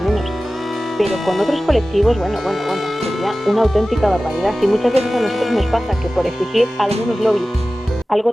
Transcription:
Already playing: G4 D5
0.06 B2 E4 G4 D5 E5 F#5, kick, ride
0.12 E4
0.41 E4, ride
0.73 ride
1.03 E3, snare, ride
1.08 E4
1.38 ride
1.70 kick, ride
2.03 D3 A4, kick, ride
2.36 ride
2.68 ride
3.00 C3, snare, ride
3.32 ride
3.54 G4
3.64 kick, ride
3.87 A4
3.93 B2 D#4 C5 D#5 A5 C6, kick, ride
3.98 A4 C5
4.19 D#4
4.30 ride
4.61 ride
4.66 B3
4.94 A2, snare, ride
5.26 ride
5.60 kick, ride
5.92 C3, kick, ride
6.24 ride
6.57 ride
6.89 B2, snare, ride
7.21 ride
7.54 kick, snare, ride
7.84 A2 G4 B4 E5 B5, kick, ride
7.89 B4 C5

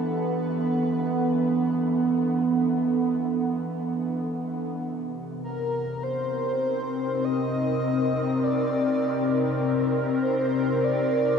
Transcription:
Already playing: E3 B3 D4 A4 F#5
0.00 B4
4.83 C3
5.44 A#4
5.54 A#4
5.79 C4
6.03 C5
6.16 D#4
7.25 D#5
8.44 D5
10.22 C5
10.84 D5

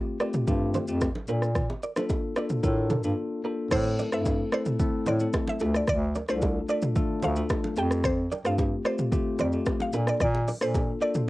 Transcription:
Already playing: A3 C4 F4 G4
0.20 A3 C4 F4 G4 A#4 D5, cross-stick, shaker
0.33 mid tom, shaker
0.47 G2 A3 C4 F4 G4, kick, low conga, shaker
0.74 A4 C5, low bongo, low conga, shaker
0.87 F2 A3 C4 F4 G4, shaker
1.01 kick, cross-stick, high bongo, shaker
1.15 low bongo
1.27 A#2 A#3 D4 F4 A4 A#4, shaker
1.42 cross-stick, shaker
1.55 kick, cross-stick, low conga, shaker
1.70 high bongo
1.83 A#4 D5, shaker
1.96 A#3 D4 F4 A4 C5, cross-stick, low bongo, shaker
2.09 kick, high bongo, shaker
2.36 A#3 D4 F4 A4 A#4 D5, cross-stick, shaker
2.49 mid tom, shaker
2.63 A2 D4 F4 A4 A#4, kick, low conga, shaker
2.90 F4 A4, mid tom, low bongo, low conga, shaker
3.03 G2 A#3 D4 F4 A4, shaker
3.44 A#3 D4 F4 G4 A4 A#4
3.71 A2 A3 C4 E4 A4 C5, kick, cross-stick, crash, low conga, shaker
3.99 A#4 D5, low bongo, shaker
4.13 G2 A3 C4 E4 A4 C5 E5, cross-stick, shaker
4.26 kick, high bongo, shaker
4.52 A3 C4 E4 A4 A#4 C5 D5, cross-stick, shaker
4.66 mid tom, shaker
4.80 A3 C4 E4 A4, kick, low conga, shaker
5.06 A2 A4 C5 D5, low bongo, low conga, shaker
5.20 A3 C4 E4 A4, shaker
5.33 kick, cross-stick, high bongo, shaker
5.48 E5, low bongo
5.60 D2 A3 D4 F4 A4, high bongo, shaker
5.74 D5, cross-stick, shaker
5.87 D2 D5, kick, cross-stick, low conga, shaker
6.15 A#4 D5, low bongo, shaker
6.29 C2 A3 D4 F4 A4 C5, cross-stick, shaker
6.42 kick, high bongo, shaker
6.69 A3 D4 F4 A4 A#4 D5, shaker
6.82 mid tom, shaker
6.96 A3 D4 F4 A4, kick, low conga, shaker
7.23 D2 A4 C5 F5, low bongo, low conga, shaker
7.36 A3 D4 F4 A4, shaker
7.49 kick, cross-stick, high bongo, shaker
7.64 low bongo
7.76 F2 A3 C4 F4 G4 A4 G5, high bongo, shaker
7.91 cross-stick, shaker
8.04 C5, kick, cross-stick, low conga, shaker
8.32 A#4 D5, low bongo, shaker
8.45 G2 A3 C4 F4 G4 A4 C5 F5, cross-stick, shaker
8.58 kick, high bongo, shaker
8.85 A3 C4 F4 G4 A#4 C5 D5, cross-stick, shaker
8.98 mid tom, shaker
9.12 A3 C4 F4 G4, kick, low conga, shaker
9.39 F2 A4 C5 D5, low bongo, low conga, shaker
9.52 A3 C4 F4 G4, shaker
9.66 kick, cross-stick, high bongo, shaker
9.80 F5, low bongo
9.92 A#2 A#3 D4 F4 A4 A#4, high bongo, shaker
10.07 D5, cross-stick, shaker
10.20 A#2 D5, kick, cross-stick, low conga, shaker
10.35 high bongo
10.48 A#4 D5, open hi-hat, low bongo, shaker
10.61 A#2 A#3 D4 F4 A4 C5, cross-stick, shaker
10.75 kick, high bongo, shaker
11.01 A#3 D4 F4 A4 A#4 D5, shaker
11.15 mid tom, shaker

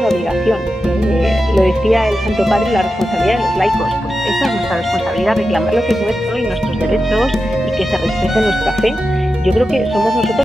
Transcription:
Already playing: F2 A#4 C5
0.11 high conga
0.29 C2 F4 C5
0.48 high conga
0.65 A#1 A#4, high conga
0.83 C2 F4, high conga
1.02 C4, high conga
1.20 E5, high conga
1.39 E4, high conga
1.57 C5, high conga
1.74 C2 C5, high conga
1.93 D5, high conga
2.10 G4, high conga
2.28 F2 E5, high conga
2.47 C5, high conga
2.64 C4 F5, high conga
2.83 A4, high conga
3.01 F5, high conga
3.18 C2 F4
3.38 A5, high conga
3.55 C2 A4 A5, high conga
3.73 A#1 F4, high conga
3.91 C#4
4.10 A#5, high conga
4.27 F4, high conga
4.45 F5, high conga
4.63 F2 C#5, high conga
4.82 F5, high conga
5.00 A#4 C#5, high conga
5.18 D#2, high conga
5.36 D#5, high conga
5.54 D#4 C5, high conga
5.72 A#4 D#5, high conga
5.91 high conga
6.08 A#1 A#4
6.27 high conga
6.45 F#1 D#5, high conga
6.63 F1 A#4, high conga
6.81 D#4, high conga
6.99 D#5, high conga
7.16 A4, high conga
7.34 C5, high conga
7.52 C2 D#5, high conga
7.71 D#5, high conga
7.89 C5, high conga
8.06 F#1 F5, high conga
8.24 C#5 F#5, high conga
8.43 C#4, high conga
8.61 A#4, high conga
8.78 high conga
8.97 C#2 F#4
9.15 high conga
9.33 A#4, high conga
9.51 F2 F#4, high conga
9.69 D#4, high conga
9.86 high conga
9.90 A5
10.05 A4, high conga
10.23 F5, high conga

